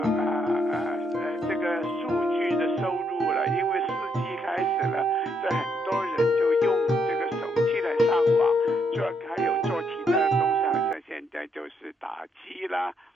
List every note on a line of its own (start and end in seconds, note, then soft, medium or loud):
0.03 0.67 F2 medium
0.03 2.75 A3 soft
0.03 1.41 D#4 medium
0.03 0.45 F4 medium
0.46 0.72 F4 soft
0.73 1.36 F2 medium
0.73 2.08 F4 soft
1.14 1.83 C5 soft
1.42 2.05 F2 medium
1.42 2.49 D#4 soft
1.83 3.20 C5 soft
2.08 2.72 F2 medium
2.08 2.75 F4 medium
2.50 2.74 D#4 medium
2.77 3.41 C3 medium
2.77 3.20 G4 medium
3.20 3.47 G4 medium
3.46 4.10 C3 medium
3.46 4.57 G4 medium
3.89 4.57 C5 medium
4.14 4.78 C3 medium
4.14 5.25 E4 medium
4.57 4.84 G4 medium
4.82 5.46 C3 medium
4.82 6.61 G4 medium
5.26 6.21 E4 medium
5.51 6.15 C3 medium
5.51 5.91 C5 loud
5.92 6.18 C5 medium
6.18 6.84 C3 medium
6.18 7.29 A#4 medium
6.62 6.89 G#4 medium
6.88 7.52 C3 medium
6.88 7.31 G4 loud
7.32 7.58 G#4 loud
7.56 8.21 C3 medium
7.56 7.98 A#4 medium
8.00 10.05 A#4 loud
8.26 8.89 C3 medium
8.26 8.66 E4 medium
8.68 8.94 E4 soft
8.95 9.58 C3 medium
8.95 10.30 E4 soft
9.37 9.64 G4 medium
9.63 10.26 C3 medium
9.63 10.05 G#4 loud
10.07 10.93 G4 medium
10.31 10.93 C3 medium
10.31 10.72 E4 medium
10.73 10.93 E4 soft